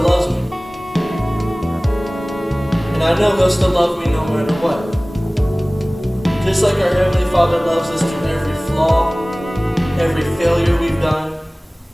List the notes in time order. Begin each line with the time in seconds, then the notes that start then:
Already playing: D3 A3 E4 C#5
0.08 E4, muted fretless electric bass stroke, kick, closed hi-hat
0.30 B1, closed hi-hat
0.52 F#4
0.74 closed hi-hat
0.95 C#3 G3 A3 E4, snare, closed hi-hat
1.18 A1, closed hi-hat
1.40 closed hi-hat
1.63 E2, closed hi-hat
1.83 C#3 G3 A3 C#4 E4, kick, closed hi-hat
2.07 closed hi-hat
2.29 closed hi-hat
2.51 C#2, closed hi-hat
2.73 A1, snare, closed hi-hat
2.95 closed hi-hat
3.17 closed hi-hat
3.39 A1, closed hi-hat
3.61 kick, snare, closed hi-hat
3.83 closed hi-hat
4.04 A1 C#3 G3 A3 E4, kick
4.27 A2, closed hi-hat
4.49 snare, closed hi-hat
4.72 closed hi-hat
4.93 kick, closed hi-hat
5.15 A1, closed hi-hat
5.36 G1 B2 G3 A3 F#4 A4 F#5 B5, kick, closed hi-hat
5.59 closed hi-hat
5.81 closed hi-hat
6.03 B1, closed hi-hat
6.25 G1 E4, snare, closed hi-hat
6.48 closed hi-hat
6.69 D4, closed hi-hat
6.91 G1, closed hi-hat
7.13 kick, closed hi-hat
7.35 G1, closed hi-hat
7.79 closed hi-hat
8.01 D3 F#3 E4 C#5, snare, closed hi-hat
8.24 F#1, closed hi-hat
8.45 F#4 E5 C#6, closed hi-hat
8.67 C#2, closed hi-hat
8.89 D3 F#3 B3 C#4 E4, kick, closed hi-hat
9.11 closed hi-hat
9.33 closed hi-hat
9.55 A1, closed hi-hat
9.77 F#1, snare, closed hi-hat
10.00 closed hi-hat
10.21 A3, closed hi-hat
10.44 F#1, closed hi-hat
10.66 C#4, kick, snare, closed hi-hat
10.88 F#1, closed hi-hat
11.10 D3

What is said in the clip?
loves me. And I know he'll still love me no matter what. Just like our Heavenly Father loves us through every flaw, every failure we've done,